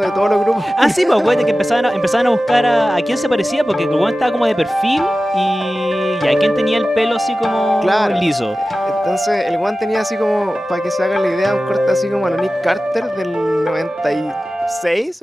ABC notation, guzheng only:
X:1
M:2/4
L:1/8
Q:1/4=97
K:none
V:1 name="Guzheng" clef=bass
[D,G,]4 | D,4 | D, A, D2 | D,4 |
G,4 | D,4 | G,4 | G,4- |
G,2 z2 | z C,3- | C,3 z | z4 |]